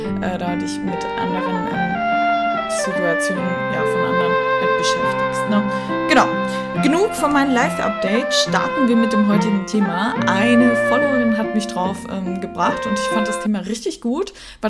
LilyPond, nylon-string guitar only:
\new Staff \with { instrumentName = "Nylon-string guitar" } { \time 4/4 \key f \major \tempo 4 = 71 g8 d'8 g'8 d'8 g'8 d'8 g'8 d'8 | c8 a8 a'8 a8 c8 g8 e'8 g8 | f8 c'8 f8 c'8 f8 c'8 f8 c'8 | bes8 f'8 bes'8 f'8 bes'8 f'8 bes'8 f'8 | }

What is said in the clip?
äh, da dich mit anderen ähm, Situationen ja von anderen halt beschäftigst. Ne? Genau. Genug von meinem Live-Update. Starten wir mit dem heutigen Thema. Eine Followerin hat mich drauf ähm, gebracht und ich fand das Thema richtig gut, weil